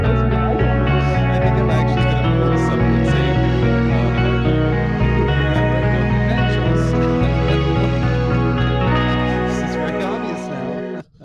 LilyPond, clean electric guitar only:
\new Staff \with { instrumentName = "Clean electric guitar" } { \time 4/4 \key b \major \tempo 4 = 109 a8 a8 cis'8 fis'8 cis'8 a8 cis'8 fis'8 | e8 ais8 cis'8 fis'8 cis'8 ais8 cis'8 fis'8 | dis8 gis8 dis'8 fis'8 dis'8 gis8 dis'8 fis'8 | e8 b8 cis'8 gis'8 cis'8 b8 cis'8 gis'8 |
<fis b dis' gis'>1 | }